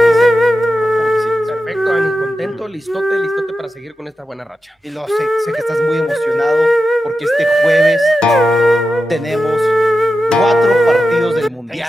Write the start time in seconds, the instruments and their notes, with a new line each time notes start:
Already playing: koto A#2, shakuhachi A#4
0.63 shakuhachi A4
1.75 shakuhachi G4
2.86 shakuhachi G4
5.08 shakuhachi A4
5.54 shakuhachi D5
5.61 shakuhachi A#4
6.08 shakuhachi D5
6.18 shakuhachi A#4
7.22 shakuhachi D5
8.22 koto A#2
8.28 shakuhachi A#4
9.30 shakuhachi A4
10.32 koto A#2, shakuhachi A#4
11.41 shakuhachi A#4